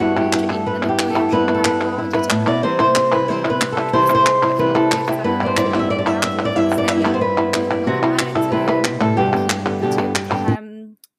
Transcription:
0.00 G2 G3 B3 E4 F#4
0.17 B3 E4 G4, clap
0.33 G3 B3 E4, clap
0.49 A4, clap
0.66 B4, muted nylon-string guitar stroke
0.83 B3 E4, clap
0.89 G4
0.99 clap
1.10 A4
1.16 B3 E4, clap
1.32 G2 G3 B3 E4 B4
1.48 B3 E4, clap
1.54 A4
1.65 G3 B3 E4 B4, clap
1.81 clap
1.98 E4, muted nylon-string guitar stroke
2.14 B3 E4 B4
2.30 A2, clap
2.46 B2 B3 E4 D5, clap
2.63 C3 E3 G3 C4 E4 C5
2.79 G3 C4 E4 C5, clap
2.95 muted nylon-string guitar stroke, clap
3.12 G3 C4 E4 B4, clap
3.28 C3 E3 G3 C4 E4 C5
3.44 G3 C4 E4, clap
3.50 B4
3.61 muted nylon-string guitar stroke, clap
3.72 A4
3.77 G3 C4 E4, clap
3.93 C3 E3 G3 C4 E4 C5
4.10 G3 C4 E4
4.15 C5
4.26 muted nylon-string guitar stroke, clap
4.42 G3 C4 E4, clap
4.59 C3 E3 G3 C4 E4 B4
4.75 G3 C4 E4 A4, clap
4.92 muted nylon-string guitar stroke, clap
5.08 G3 C4 E4 G4, clap
5.24 G2 G3 B3 E4 B4
5.41 D5, clap
5.46 C5
5.57 B3 E4 D5, clap
5.65 G3 B3 E4
5.69 G3 B3 E4
5.74 G3 B3 E4, clap
5.79 E5
5.90 D5, muted nylon-string guitar stroke
5.99 D5
6.06 B3 E4 E5
6.22 G3 B3 E4 E5, clap
6.39 clap
6.45 D5
6.55 G2 G3 B3 E4 E5
6.72 clap
6.78 D5
6.88 B3 E4 E5, clap
6.96 G3 B3 E4
7.00 G3 B3 E4
7.05 G3 B3 E4, clap
7.14 C5
7.21 B4, muted nylon-string guitar stroke
7.37 B3 E4, clap
7.54 G3 B3 E4, clap
7.70 E4 D5, clap
7.86 C3 E3 G3 C4 E4 F#4
8.03 G3 C4 E4 G4, clap
8.19 muted nylon-string guitar stroke, clap
8.35 G3 C4 E4 A4, clap
8.51 C3 E3 G3 C4 E4 B4
8.68 G3 C4 E4 B4, clap
8.84 B2, muted nylon-string guitar stroke, clap
9.00 A2 G3 C4 E4 A4, clap
9.16 G2 B2 D3 G3 B3 G4
9.33 D3 G3 B3 G4, clap
9.49 muted nylon-string guitar stroke, clap
9.66 D3 G3 B3 G4, clap
9.82 G2 B2 D3 G3 B3 G4
9.98 D3 G3 B3 G4, clap
10.15 muted nylon-string guitar stroke, clap
10.31 D3 G3 B3 D4 G4, clap
10.48 muted nylon-string guitar stroke

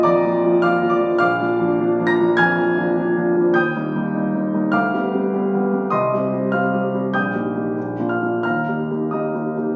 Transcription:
Already playing: F3 A#3 F4 D5 D#5 A#5 D6 D#6
0.03 F2 D5 A#5 D6
0.25 F3 A#3 F4
0.44 F3 A#3 F4
0.62 F3 A#3 F4 F5 D6 F6
0.82 F3 A#3 F4
0.90 D5 D6
1.00 F3 A#3 F4
1.18 A#1 F5 D6 F6
1.40 F3 A#3 D4
1.60 F3 A#3 D4
1.79 F3 A#3 D4
1.99 F3 A#3 D4
2.07 A#5 A#6
2.19 F3 A#3 D4
2.37 F2 G#5 F6 G#6
2.58 F3 A#3 D4
2.77 F3 A#3 D4
2.97 F3 A#3 D4
3.16 F3 A#3 D4
3.36 F3 A#3 D4
3.52 D#2 G5 D#6 G6
3.76 G3 A#3 D#4
3.95 G3 A#3 D#4
4.14 G3 A#3 D#4
4.34 G3 A#3 D#4
4.54 G3 A#3 D#4
4.72 D2 F5 D6 F6
4.93 G3 B3 G4
5.13 G3 B3 G4
5.34 G3 B3 G4
5.53 G3 B3 G4
5.72 G3 B3 G4
5.90 C2 D#5 C6 D#6
6.13 G3 C4 G4
6.33 G3 C4 G4
6.52 G3 C4 G4 F5 F6
6.74 G3 C4 G4
6.94 G3 C4 G4
7.14 A#1 G5 D#6 G6
7.34 A#3 D#4 G4
7.56 A#3 D#4 G4
7.78 A#1
7.99 A#3 D4 F4
8.09 F5 F6
8.22 A#3 D4 F4
8.43 D#2 F5 A#5 F6
8.68 A#3 D#4 G4
8.91 A#3 D#4 G4
9.11 A#3 D#4 G4 D#5 A#5 D#6
9.34 A#3 D#4 G4
9.57 A#3 D#4 G4

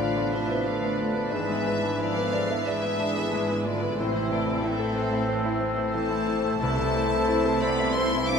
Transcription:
Already playing: A1 A2 D3 F3 A3 B3 D4 F4 B4 D5 F5
0.00 A3 F4 F5
0.16 B3 D4 F4
0.33 C3 A3 D4 E4 F4 C5 E5
0.50 B3 D4
0.67 D3 A3 F4 D5 F5
0.83 B3 D4
0.99 A3 F4 A4
1.15 B3 D4
1.31 G#1 G#2 E3 G#3 D4 G#4 B4 E5
1.48 G#3 B3 E4
1.66 G#3 B3 D4
1.81 B3 D4 E4
1.99 F3 G#3 D4 E4 A4 D5 F5
2.16 B3 E4 B4
2.33 G#3 D4 C5 D5
2.50 B3 E4 E5
2.66 E3 G#3 D4 G#4 B4 D5 E5
2.83 B3 E4
2.99 G#3 D4 A4
3.16 B3 E4
3.32 G#3 D4 B4
3.50 B3 E4
3.65 D3 G#3 D4 F4 D5
3.83 B3 E4
3.97 A1 A2 C3 E3 C4 E4 A4 C5
4.15 E3 A3 E4
4.31 E3 A3 C4 D5
4.48 A3 C4 E4
4.63 A2 E3 C4 E4 A4 E5
4.79 A3 E4 A4
4.96 E3 C4 C5
5.12 A3 E4 E5
5.28 E3 C4 C5
5.45 A3 E4
5.61 E3 C4
5.78 A3 E4
5.94 E3 A3 C4 C5 A5
6.11 A3 E4
6.28 E3 C4
6.44 A3 E4
6.61 C2 C3 E3 A3 C4 E4 A4 C5 A5
6.77 C3 A3 C4
6.94 A3 C4 E4
7.10 A3 C4
7.27 C4 E4 C5
7.45 A3 C4 A4
7.61 B3 C4 E4 C5 D5 B5
7.80 A3 C4 E5
7.95 C4 E4 C5 E5 C6
8.13 A3 C4 E4
8.27 C4 D4 E4 F5 D6
8.31 C4

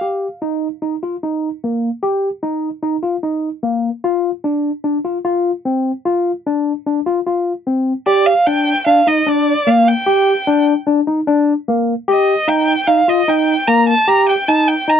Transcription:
0.01 G4
0.42 D#4
0.82 D#4
1.03 F4
1.23 D#4
1.64 A#3
2.03 G4
2.43 D#4
2.83 D#4
3.03 F4
3.23 D#4
3.63 A#3
4.04 F4
4.44 D4
4.84 D4
5.05 F4
5.25 F4
5.65 C4
6.05 F4
6.46 D4
6.87 D4
7.06 F4
7.27 F4
7.67 C4
8.06 G4 D5
8.26 F5
8.46 D4 G5
8.86 D4 F5
9.07 D#4 D#5
9.27 D4 D5
9.67 A#3 F5
9.88 G5
10.06 G4
10.47 D4
10.87 D4
11.07 D#4
11.27 D4
11.68 A#3
12.08 G4 D#5
12.48 D#4 G5
12.87 D#4 F5
13.08 F4 D#5
13.28 D#4 G5
13.67 A#3 A#5
13.88 A5
14.08 G4 A#5
14.29 G5
14.48 D#4 A5
14.68 G5
14.88 D#4 A#5

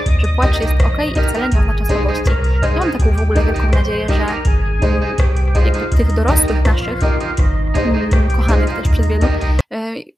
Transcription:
0.06 D#2 D#5, kick, closed hi-hat
0.24 closed hi-hat
0.42 D#4 G4 A#4 D#5, kick, closed hi-hat
0.61 C2 D#4 G4 A#4 D#5, closed hi-hat
0.80 A#1 D#5, kick, cross-stick, closed hi-hat
0.99 A#4 D#5
1.15 D#4 G4 A#4 D#5, kick, closed hi-hat
1.34 D#4 G4 A#4 D#5, closed hi-hat
1.52 G#1 G#4, kick, closed hi-hat
1.89 C2 D#4 G#4 C5 D#5, kick, closed hi-hat
2.08 D#4 G#4 C5 D#5
2.26 C2 A#4, kick, cross-stick, closed hi-hat
2.44 closed hi-hat
2.62 D#4 G#4 C5 D#5, kick, closed hi-hat
2.81 D#4 G#4 C5 D#5, closed hi-hat
2.99 D#2 G4, kick, closed hi-hat
3.18 closed hi-hat
3.35 D#4 G4 A#4 D#5, kick, closed hi-hat
3.54 C2 D#4 G4 A#4 D#5, closed hi-hat
3.73 A#1 C5, kick, cross-stick, closed hi-hat
3.91 A#4 D#5
4.08 D#4 G4 A#4 D#5, kick, closed hi-hat
4.28 D#4 G4 A#4 D#5, closed hi-hat
4.45 G#1 G#4, kick, closed hi-hat
4.81 C2 D#4 G#4 C5 D#5, kick, closed hi-hat
5.01 D#4 G#4 C5 D#5
5.18 C2 G4, kick, cross-stick, closed hi-hat
5.37 closed hi-hat
5.55 D#4 F4 G#4 C5 D#5, kick, closed hi-hat
5.74 D#4 G#4 C5 D#5, closed hi-hat
5.92 D#2 D#4, kick, closed hi-hat
6.10 closed hi-hat
6.28 D#4 G4 A#4 D#5, kick, closed hi-hat
6.48 C2 D#4 G4 A#4 D#5, closed hi-hat
6.65 A#1 F4, kick, cross-stick, closed hi-hat
6.85 A#4 D#5
7.01 D#4 G4 A#4 D#5, kick, closed hi-hat
7.20 D#4 G4 A#4 D#5, closed hi-hat
7.37 G#1 D#4, kick, cross-stick, closed hi-hat
7.74 C2 D#4 G#4 C5 D#5, kick, closed hi-hat
7.94 D#4 G#4 C5 D#5
8.11 C2 G4, kick, cross-stick, closed hi-hat
8.30 closed hi-hat
8.48 D#4 F4 G#4 C5 D#5, kick, closed hi-hat
8.67 D#4 G#4 C5 D#5, closed hi-hat
8.85 D#2 D#4, kick, closed hi-hat
9.03 closed hi-hat
9.21 D#4 G4 A#4 D#5, kick, closed hi-hat
9.41 C2 D#4 G4 A#4 D#5, closed hi-hat

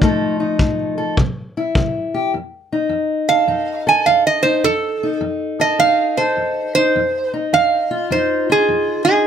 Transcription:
0.01 F2 F3 A3 D#4 A4, kick
0.40 D#4
0.59 F2, kick
0.98 A4
1.17 C3, kick
1.57 E4
1.75 C3, kick
2.14 G4
2.34 F2
2.72 D#4
2.89 F2
3.29 A4 F5
3.48 F2 D#4
3.87 A4 G#5
4.06 F2 F5
4.27 D#5
4.43 D#4 C5
4.64 F2 A4
5.03 D#4
5.21 F2
5.60 A4 D#5
5.79 F2 D#4 F5
6.17 A4 C5
6.37 F2
6.75 D#4 C5
6.96 F2
7.34 D#4
7.53 F2 F5
7.91 F4
8.10 F2 D#4 C5
8.50 F4 G#4
8.69 F2
9.05 D#4 G#4

